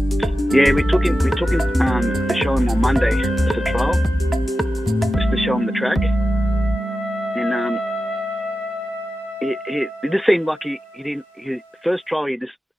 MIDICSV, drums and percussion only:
0, 0, Header, 1, 3, 480
1, 0, Start_track
1, 0, Key_signature, 0, "minor"
1, 0, Tempo, 545455
1, 681, Time_signature, 4, 2, 24, 8
1, 10674, End_track
2, 0, Start_track
2, 0, Title_t, "Djembe"
2, 442, Note_on_c, 9, 63, 64
2, 530, Note_off_c, 9, 63, 0
2, 575, Note_on_c, 9, 64, 82
2, 663, Note_off_c, 9, 64, 0
2, 816, Note_on_c, 9, 62, 58
2, 904, Note_off_c, 9, 62, 0
2, 1055, Note_on_c, 9, 62, 59
2, 1056, Note_on_c, 9, 63, 32
2, 1143, Note_off_c, 9, 62, 0
2, 1144, Note_off_c, 9, 63, 0
2, 1295, Note_on_c, 9, 63, 74
2, 1383, Note_off_c, 9, 63, 0
2, 1540, Note_on_c, 9, 62, 39
2, 1628, Note_off_c, 9, 62, 0
2, 1885, Note_on_c, 9, 64, 79
2, 1973, Note_off_c, 9, 64, 0
2, 2014, Note_on_c, 9, 62, 60
2, 2102, Note_off_c, 9, 62, 0
2, 2493, Note_on_c, 9, 62, 39
2, 2497, Note_on_c, 9, 64, 86
2, 2581, Note_off_c, 9, 62, 0
2, 2585, Note_off_c, 9, 64, 0
2, 2736, Note_on_c, 9, 62, 57
2, 2824, Note_off_c, 9, 62, 0
2, 2845, Note_on_c, 9, 64, 83
2, 2933, Note_off_c, 9, 64, 0
2, 2968, Note_on_c, 9, 62, 49
2, 2982, Note_on_c, 9, 63, 37
2, 3056, Note_off_c, 9, 62, 0
2, 3070, Note_off_c, 9, 63, 0
2, 3222, Note_on_c, 9, 63, 72
2, 3310, Note_off_c, 9, 63, 0
2, 3457, Note_on_c, 9, 62, 38
2, 3545, Note_off_c, 9, 62, 0
2, 4275, Note_on_c, 9, 63, 65
2, 4363, Note_off_c, 9, 63, 0
2, 4411, Note_on_c, 9, 64, 85
2, 4499, Note_off_c, 9, 64, 0
2, 10674, End_track
3, 0, Start_track
3, 0, Title_t, "Drums"
3, 97, Note_on_c, 9, 46, 54
3, 103, Note_on_c, 9, 82, 33
3, 185, Note_off_c, 9, 46, 0
3, 191, Note_off_c, 9, 82, 0
3, 200, Note_on_c, 9, 37, 87
3, 200, Note_on_c, 9, 77, 79
3, 204, Note_on_c, 9, 36, 104
3, 207, Note_on_c, 9, 82, 41
3, 288, Note_off_c, 9, 37, 0
3, 288, Note_off_c, 9, 77, 0
3, 292, Note_off_c, 9, 36, 0
3, 295, Note_off_c, 9, 82, 0
3, 339, Note_on_c, 9, 46, 32
3, 345, Note_on_c, 9, 82, 32
3, 427, Note_off_c, 9, 46, 0
3, 433, Note_off_c, 9, 82, 0
3, 447, Note_on_c, 9, 82, 79
3, 535, Note_off_c, 9, 82, 0
3, 577, Note_on_c, 9, 46, 55
3, 583, Note_on_c, 9, 82, 33
3, 665, Note_off_c, 9, 46, 0
3, 671, Note_off_c, 9, 82, 0
3, 684, Note_on_c, 9, 36, 101
3, 686, Note_on_c, 9, 82, 43
3, 772, Note_off_c, 9, 36, 0
3, 774, Note_off_c, 9, 82, 0
3, 815, Note_on_c, 9, 77, 83
3, 903, Note_off_c, 9, 77, 0
3, 927, Note_on_c, 9, 82, 73
3, 1015, Note_off_c, 9, 82, 0
3, 1059, Note_on_c, 9, 37, 31
3, 1059, Note_on_c, 9, 46, 58
3, 1065, Note_on_c, 9, 82, 32
3, 1147, Note_off_c, 9, 37, 0
3, 1147, Note_off_c, 9, 46, 0
3, 1153, Note_off_c, 9, 82, 0
3, 1163, Note_on_c, 9, 36, 105
3, 1163, Note_on_c, 9, 37, 95
3, 1169, Note_on_c, 9, 82, 43
3, 1251, Note_off_c, 9, 36, 0
3, 1251, Note_off_c, 9, 37, 0
3, 1257, Note_off_c, 9, 82, 0
3, 1299, Note_on_c, 9, 46, 46
3, 1387, Note_off_c, 9, 46, 0
3, 1403, Note_on_c, 9, 77, 77
3, 1409, Note_on_c, 9, 82, 72
3, 1491, Note_off_c, 9, 77, 0
3, 1497, Note_off_c, 9, 82, 0
3, 1538, Note_on_c, 9, 46, 54
3, 1544, Note_on_c, 9, 82, 31
3, 1626, Note_off_c, 9, 46, 0
3, 1632, Note_off_c, 9, 82, 0
3, 1643, Note_on_c, 9, 36, 102
3, 1650, Note_on_c, 9, 82, 44
3, 1731, Note_off_c, 9, 36, 0
3, 1738, Note_off_c, 9, 82, 0
3, 1781, Note_on_c, 9, 46, 45
3, 1869, Note_off_c, 9, 46, 0
3, 1890, Note_on_c, 9, 82, 74
3, 1978, Note_off_c, 9, 82, 0
3, 2019, Note_on_c, 9, 46, 55
3, 2019, Note_on_c, 9, 77, 87
3, 2025, Note_on_c, 9, 82, 31
3, 2107, Note_off_c, 9, 46, 0
3, 2107, Note_off_c, 9, 77, 0
3, 2113, Note_off_c, 9, 82, 0
3, 2122, Note_on_c, 9, 36, 101
3, 2122, Note_on_c, 9, 37, 91
3, 2128, Note_on_c, 9, 82, 40
3, 2210, Note_off_c, 9, 36, 0
3, 2210, Note_off_c, 9, 37, 0
3, 2216, Note_off_c, 9, 82, 0
3, 2258, Note_on_c, 9, 46, 34
3, 2264, Note_on_c, 9, 82, 30
3, 2346, Note_off_c, 9, 46, 0
3, 2352, Note_off_c, 9, 82, 0
3, 2366, Note_on_c, 9, 82, 78
3, 2454, Note_off_c, 9, 82, 0
3, 2496, Note_on_c, 9, 46, 61
3, 2502, Note_on_c, 9, 82, 33
3, 2584, Note_off_c, 9, 46, 0
3, 2590, Note_off_c, 9, 82, 0
3, 2601, Note_on_c, 9, 36, 104
3, 2601, Note_on_c, 9, 77, 82
3, 2607, Note_on_c, 9, 82, 40
3, 2689, Note_off_c, 9, 36, 0
3, 2689, Note_off_c, 9, 77, 0
3, 2695, Note_off_c, 9, 82, 0
3, 2737, Note_on_c, 9, 46, 31
3, 2743, Note_on_c, 9, 82, 30
3, 2825, Note_off_c, 9, 46, 0
3, 2831, Note_off_c, 9, 82, 0
3, 2847, Note_on_c, 9, 82, 77
3, 2935, Note_off_c, 9, 82, 0
3, 2976, Note_on_c, 9, 46, 58
3, 2982, Note_on_c, 9, 82, 32
3, 3064, Note_off_c, 9, 46, 0
3, 3070, Note_off_c, 9, 82, 0
3, 3081, Note_on_c, 9, 36, 96
3, 3082, Note_on_c, 9, 37, 109
3, 3088, Note_on_c, 9, 82, 46
3, 3169, Note_off_c, 9, 36, 0
3, 3170, Note_off_c, 9, 37, 0
3, 3176, Note_off_c, 9, 82, 0
3, 3217, Note_on_c, 9, 46, 46
3, 3217, Note_on_c, 9, 77, 75
3, 3305, Note_off_c, 9, 46, 0
3, 3305, Note_off_c, 9, 77, 0
3, 3329, Note_on_c, 9, 82, 71
3, 3417, Note_off_c, 9, 82, 0
3, 3460, Note_on_c, 9, 46, 57
3, 3466, Note_on_c, 9, 82, 34
3, 3548, Note_off_c, 9, 46, 0
3, 3554, Note_off_c, 9, 82, 0
3, 3561, Note_on_c, 9, 36, 99
3, 3567, Note_on_c, 9, 82, 43
3, 3649, Note_off_c, 9, 36, 0
3, 3655, Note_off_c, 9, 82, 0
3, 3697, Note_on_c, 9, 46, 47
3, 3703, Note_on_c, 9, 82, 30
3, 3785, Note_off_c, 9, 46, 0
3, 3791, Note_off_c, 9, 82, 0
3, 3802, Note_on_c, 9, 77, 81
3, 3808, Note_on_c, 9, 82, 76
3, 3890, Note_off_c, 9, 77, 0
3, 3896, Note_off_c, 9, 82, 0
3, 3939, Note_on_c, 9, 46, 61
3, 3946, Note_on_c, 9, 82, 33
3, 4027, Note_off_c, 9, 46, 0
3, 4034, Note_off_c, 9, 82, 0
3, 4041, Note_on_c, 9, 36, 107
3, 4042, Note_on_c, 9, 37, 101
3, 4048, Note_on_c, 9, 82, 42
3, 4129, Note_off_c, 9, 36, 0
3, 4130, Note_off_c, 9, 37, 0
3, 4136, Note_off_c, 9, 82, 0
3, 4180, Note_on_c, 9, 46, 34
3, 4186, Note_on_c, 9, 82, 34
3, 4268, Note_off_c, 9, 46, 0
3, 4274, Note_off_c, 9, 82, 0
3, 4289, Note_on_c, 9, 82, 80
3, 4377, Note_off_c, 9, 82, 0
3, 4418, Note_on_c, 9, 46, 60
3, 4418, Note_on_c, 9, 77, 87
3, 4424, Note_on_c, 9, 82, 33
3, 4506, Note_off_c, 9, 46, 0
3, 4506, Note_off_c, 9, 77, 0
3, 4512, Note_off_c, 9, 82, 0
3, 4521, Note_on_c, 9, 36, 120
3, 4609, Note_off_c, 9, 36, 0
3, 5241, Note_on_c, 9, 36, 113
3, 5329, Note_off_c, 9, 36, 0
3, 10674, End_track
0, 0, End_of_file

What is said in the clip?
Yeah, we took him. We took him um, to show him on Monday as a trial, just to show him the track. And um, he, he, it just seemed like he, he didn't. He, first trial, he just